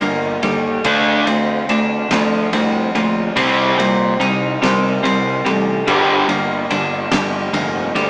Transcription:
0.00 0.36 G1 medium
0.00 0.43 G2 medium
0.00 0.38 G2 medium
0.00 0.39 D3 medium
0.00 0.42 G3 medium
0.00 0.85 A#3 medium
0.00 0.85 D4 medium
0.00 0.43 A#4 medium
0.00 ride medium
0.43 0.78 D#2 medium
0.43 0.81 G2 medium
0.43 0.81 D3 medium
0.43 0.85 G3 medium
0.43 0.85 A4 medium
0.43 ride medium
0.84 1.19 D2 medium
0.84 2.95 D3 medium
0.84 1.25 D3 medium
0.84 1.25 A3 medium
0.84 1.25 D4 medium
0.84 1.69 F5 medium
0.84 kick loud
0.84 ride medium
1.26 1.62 D2 medium
1.26 1.64 D3 medium
1.26 1.64 A3 medium
1.26 2.52 C4 medium
1.26 ride medium
1.69 2.04 D2 medium
1.69 2.07 D3 medium
1.69 2.07 A3 medium
1.69 3.37 D4 medium
1.69 ride medium
2.11 2.46 D2 medium
2.11 2.49 D3 medium
2.11 2.94 F3 medium
2.11 2.49 A3 medium
2.11 snare loud
2.11 ride medium
2.52 2.87 C2 medium
2.52 2.91 D3 medium
2.52 2.91 A3 medium
2.52 3.37 C4 medium
2.52 ride medium
2.94 3.29 A#1 medium
2.94 3.32 D3 medium
2.94 3.37 F3 medium
2.94 3.33 A3 medium
2.94 3.36 D5 medium
2.94 ride medium
3.36 3.71 C2 medium
3.36 3.75 C3 medium
3.36 5.46 C3 medium
3.36 3.76 G3 medium
3.36 3.76 C4 medium
3.36 4.20 C5 medium
3.36 kick medium
3.36 ride medium
3.78 4.12 A#2 medium
3.78 4.16 C3 medium
3.78 4.16 G3 medium
3.78 5.02 C4 medium
3.78 ride medium
4.20 4.54 C2 medium
4.20 4.58 C3 medium
4.20 4.58 G3 medium
4.20 5.87 D#4 medium
4.20 ride medium
4.62 5.00 C3 medium
4.62 4.97 C3 medium
4.62 5.44 G3 medium
4.62 5.00 G3 medium
4.62 5.45 A#4 medium
4.62 kick medium
4.62 snare loud
4.62 ride medium
5.03 5.38 C2 medium
5.03 5.41 C3 medium
5.03 5.41 G3 medium
5.03 5.87 C4 medium
5.03 ride medium
5.45 5.80 A1 medium
5.45 5.83 C3 medium
5.45 7.12 G3 medium
5.45 5.83 G3 medium
5.45 5.88 A4 medium
5.45 ride medium
5.86 6.22 G1 medium
5.86 7.95 G2 medium
5.86 6.27 G2 medium
5.86 6.27 D3 medium
5.86 6.27 G3 medium
5.86 6.71 G5 medium
5.86 kick medium
5.86 crash medium
6.28 6.63 G1 medium
6.28 6.66 G2 medium
6.28 6.66 D3 medium
6.28 7.52 A#3 medium
6.28 ride medium
6.70 7.05 G1 medium
6.70 7.08 G2 medium
6.70 7.09 D3 medium
6.70 8.10 D4 medium
6.70 ride medium
7.12 7.47 G1 medium
7.12 7.50 G2 medium
7.12 7.50 D3 medium
7.12 7.94 G3 medium
7.12 snare loud
7.12 ride medium
7.53 7.88 F1 medium
7.53 7.91 G2 medium
7.53 7.91 D3 medium
7.53 8.10 A#3 medium
7.53 ride medium
7.95 8.10 D2 medium
7.95 8.10 G2 medium
7.95 8.10 D3 medium
7.95 8.10 G3 medium
7.95 8.10 D5 medium
7.95 ride medium

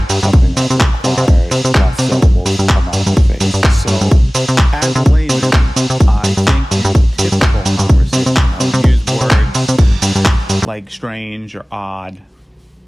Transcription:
0.09 0.20 G2 medium
0.09 open hi-hat loud
0.09 shaker medium
0.23 0.31 G2 medium
0.23 shaker soft
0.33 0.52 C2 loud
0.33 kick loud
0.33 shaker soft
0.57 0.67 C3 medium
0.57 open hi-hat loud
0.57 shaker medium
0.70 0.82 C3 medium
0.70 shaker soft
0.80 0.91 C2 loud
0.80 kick loud
0.80 clap loud
0.80 shaker soft
1.04 1.14 C3 medium
1.04 open hi-hat loud
1.04 shaker medium
1.18 1.25 C3 loud
1.18 shaker soft
1.28 1.38 C2 medium
1.28 kick loud
1.28 shaker soft
1.51 1.62 C3 medium
1.51 open hi-hat loud
1.51 shaker medium
1.65 1.72 C3 medium
1.65 shaker soft
1.75 1.94 C2 medium
1.75 kick loud
1.75 clap loud
1.75 shaker soft
1.98 2.09 C3 medium
1.98 open hi-hat loud
1.98 shaker medium
2.12 2.20 C3 medium
2.12 shaker soft
2.22 2.41 G1 loud
2.22 kick loud
2.22 shaker soft
2.46 2.56 G2 medium
2.46 open hi-hat loud
2.46 shaker medium
2.59 2.71 G2 medium
2.59 shaker soft
2.69 2.80 G1 loud
2.69 kick loud
2.69 clap loud
2.69 shaker soft
2.93 3.03 G2 medium
2.93 open hi-hat loud
2.93 shaker medium
3.06 3.14 G2 loud
3.06 shaker soft
3.17 3.27 G1 medium
3.17 kick loud
3.17 shaker soft
3.40 3.51 G2 medium
3.40 open hi-hat loud
3.40 shaker medium
3.54 3.62 G2 medium
3.54 shaker soft
3.64 3.83 G1 medium
3.64 kick loud
3.64 clap loud
3.64 shaker soft
3.88 3.98 G2 medium
3.88 open hi-hat loud
3.88 shaker medium
4.01 4.09 G2 medium
4.01 shaker soft
4.11 4.30 C2 loud
4.11 kick loud
4.11 shaker soft
4.35 4.45 C3 medium
4.35 open hi-hat loud
4.35 shaker medium
4.48 4.60 C3 medium
4.48 shaker soft
4.58 4.69 C2 loud
4.58 kick loud
4.58 clap loud
4.58 shaker soft
4.82 4.92 C3 medium
4.82 open hi-hat loud
4.82 shaker medium
4.95 5.03 C3 loud
4.95 shaker soft
5.06 5.16 C2 medium
5.06 kick loud
5.06 shaker soft
5.29 5.40 C3 medium
5.29 open hi-hat loud
5.29 shaker medium
5.43 5.51 C3 medium
5.43 shaker soft
5.53 5.72 C2 medium
5.53 kick loud
5.53 clap loud
5.53 shaker soft
5.76 5.87 C3 medium
5.76 open hi-hat loud
5.76 shaker medium
5.90 5.98 C3 medium
5.90 shaker soft
6.00 6.19 G1 loud
6.00 kick loud
6.00 shaker soft
6.23 6.34 G2 medium
6.23 open hi-hat loud
6.23 shaker medium
6.37 6.49 G2 medium
6.37 shaker soft
6.48 6.58 G1 loud
6.48 kick loud
6.48 clap loud
6.48 shaker soft
6.71 6.81 G2 medium
6.71 open hi-hat loud
6.71 shaker medium
6.85 6.92 G2 loud
6.85 shaker soft
6.95 7.05 G1 medium
6.95 kick loud
6.95 shaker soft
7.18 7.29 G2 medium
7.18 open hi-hat loud
7.18 shaker medium
7.32 7.40 G2 medium
7.32 shaker soft
7.42 7.61 G1 medium
7.42 kick loud
7.42 clap loud
7.42 shaker soft
7.66 7.76 G2 medium
7.66 open hi-hat loud
7.66 shaker medium
7.79 7.87 G2 medium
7.79 shaker soft
7.89 8.08 C2 loud
7.89 kick loud
7.89 shaker soft
8.13 8.23 C3 medium
8.13 open hi-hat loud
8.13 shaker medium
8.26 8.38 C3 medium
8.26 shaker soft
8.37 8.47 C2 loud
8.37 kick loud
8.37 clap loud
8.37 shaker soft
8.60 8.70 C3 medium
8.60 open hi-hat loud
8.60 shaker medium
8.74 8.81 C3 loud
8.74 shaker soft
8.84 8.94 C2 medium
8.84 kick loud
8.84 shaker soft
9.07 9.18 C3 medium
9.07 open hi-hat loud
9.07 shaker medium
9.21 9.29 C3 medium
9.21 open hi-hat medium
9.21 shaker soft
9.31 9.50 C2 medium
9.31 kick loud
9.31 clap loud
9.31 shaker soft
9.55 9.65 C3 medium
9.55 open hi-hat loud
9.55 shaker medium
9.68 9.76 C3 medium
9.68 shaker soft
9.78 9.97 G1 loud
9.78 kick loud
9.78 ride medium
9.78 crash medium
9.78 shaker soft
10.02 10.12 G2 medium
10.02 open hi-hat loud
10.02 shaker medium
10.15 10.27 G2 medium
10.15 shaker soft
10.26 10.36 G1 loud
10.26 kick loud
10.26 clap loud
10.26 ride medium
10.26 shaker soft
10.49 10.59 G2 medium
10.49 open hi-hat loud
10.49 shaker medium

